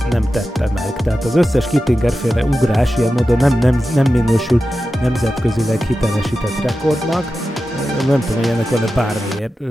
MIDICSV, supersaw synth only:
0, 0, Header, 1, 2, 480
1, 0, Start_track
1, 0, Key_signature, -2, "minor"
1, 0, Tempo, 437956
1, 1569, Time_signature, 4, 2, 24, 8
1, 10290, End_track
2, 0, Start_track
2, 0, Title_t, "Supersaw synth"
2, 0, Program_c, 0, 81
2, 10, Note_on_c, 0, 70, 75
2, 10, Note_on_c, 0, 79, 92
2, 303, Note_off_c, 0, 70, 0
2, 303, Note_off_c, 0, 79, 0
2, 610, Note_on_c, 0, 79, 89
2, 611, Note_on_c, 0, 70, 77
2, 805, Note_off_c, 0, 70, 0
2, 805, Note_off_c, 0, 79, 0
2, 851, Note_on_c, 0, 77, 76
2, 851, Note_on_c, 0, 81, 97
2, 1143, Note_off_c, 0, 77, 0
2, 1143, Note_off_c, 0, 81, 0
2, 1211, Note_on_c, 0, 74, 77
2, 1211, Note_on_c, 0, 77, 97
2, 1503, Note_off_c, 0, 74, 0
2, 1503, Note_off_c, 0, 77, 0
2, 1571, Note_on_c, 0, 74, 80
2, 1571, Note_on_c, 0, 77, 102
2, 1863, Note_off_c, 0, 74, 0
2, 1863, Note_off_c, 0, 77, 0
2, 1930, Note_on_c, 0, 74, 76
2, 1930, Note_on_c, 0, 77, 97
2, 2223, Note_off_c, 0, 74, 0
2, 2223, Note_off_c, 0, 77, 0
2, 2529, Note_on_c, 0, 74, 73
2, 2529, Note_on_c, 0, 77, 90
2, 2725, Note_off_c, 0, 74, 0
2, 2725, Note_off_c, 0, 77, 0
2, 2769, Note_on_c, 0, 74, 76
2, 2769, Note_on_c, 0, 79, 94
2, 3062, Note_off_c, 0, 74, 0
2, 3062, Note_off_c, 0, 79, 0
2, 3130, Note_on_c, 0, 65, 78
2, 3130, Note_on_c, 0, 74, 100
2, 3423, Note_off_c, 0, 65, 0
2, 3423, Note_off_c, 0, 74, 0
2, 3489, Note_on_c, 0, 77, 83
2, 3489, Note_on_c, 0, 81, 108
2, 3782, Note_off_c, 0, 81, 0
2, 3783, Note_off_c, 0, 77, 0
2, 3850, Note_on_c, 0, 77, 75
2, 3850, Note_on_c, 0, 81, 90
2, 4143, Note_off_c, 0, 77, 0
2, 4143, Note_off_c, 0, 81, 0
2, 4449, Note_on_c, 0, 77, 76
2, 4449, Note_on_c, 0, 81, 89
2, 4645, Note_off_c, 0, 77, 0
2, 4645, Note_off_c, 0, 81, 0
2, 4689, Note_on_c, 0, 74, 80
2, 4689, Note_on_c, 0, 82, 94
2, 4982, Note_off_c, 0, 74, 0
2, 4982, Note_off_c, 0, 82, 0
2, 5049, Note_on_c, 0, 70, 81
2, 5049, Note_on_c, 0, 79, 96
2, 5342, Note_off_c, 0, 70, 0
2, 5342, Note_off_c, 0, 79, 0
2, 5409, Note_on_c, 0, 75, 84
2, 5409, Note_on_c, 0, 79, 102
2, 5702, Note_off_c, 0, 75, 0
2, 5702, Note_off_c, 0, 79, 0
2, 5769, Note_on_c, 0, 75, 77
2, 5770, Note_on_c, 0, 79, 96
2, 6062, Note_off_c, 0, 75, 0
2, 6063, Note_off_c, 0, 79, 0
2, 6369, Note_on_c, 0, 79, 80
2, 6369, Note_on_c, 0, 82, 94
2, 6565, Note_off_c, 0, 79, 0
2, 6565, Note_off_c, 0, 82, 0
2, 6610, Note_on_c, 0, 82, 80
2, 6610, Note_on_c, 0, 86, 92
2, 6903, Note_off_c, 0, 82, 0
2, 6903, Note_off_c, 0, 86, 0
2, 6970, Note_on_c, 0, 82, 74
2, 6970, Note_on_c, 0, 86, 102
2, 7263, Note_off_c, 0, 82, 0
2, 7263, Note_off_c, 0, 86, 0
2, 7329, Note_on_c, 0, 79, 94
2, 7330, Note_on_c, 0, 70, 71
2, 7622, Note_off_c, 0, 70, 0
2, 7622, Note_off_c, 0, 79, 0
2, 7689, Note_on_c, 0, 70, 74
2, 7689, Note_on_c, 0, 79, 83
2, 7982, Note_off_c, 0, 70, 0
2, 7982, Note_off_c, 0, 79, 0
2, 8289, Note_on_c, 0, 70, 74
2, 8289, Note_on_c, 0, 79, 95
2, 8582, Note_off_c, 0, 70, 0
2, 8582, Note_off_c, 0, 79, 0
2, 8650, Note_on_c, 0, 70, 74
2, 8650, Note_on_c, 0, 79, 90
2, 8942, Note_off_c, 0, 70, 0
2, 8943, Note_off_c, 0, 79, 0
2, 9249, Note_on_c, 0, 69, 77
2, 9249, Note_on_c, 0, 79, 101
2, 9542, Note_off_c, 0, 69, 0
2, 9542, Note_off_c, 0, 79, 0
2, 9610, Note_on_c, 0, 69, 75
2, 9610, Note_on_c, 0, 79, 95
2, 9903, Note_off_c, 0, 69, 0
2, 9903, Note_off_c, 0, 79, 0
2, 10210, Note_on_c, 0, 69, 73
2, 10210, Note_on_c, 0, 79, 97
2, 10290, Note_off_c, 0, 69, 0
2, 10290, Note_off_c, 0, 79, 0
2, 10290, End_track
0, 0, End_of_file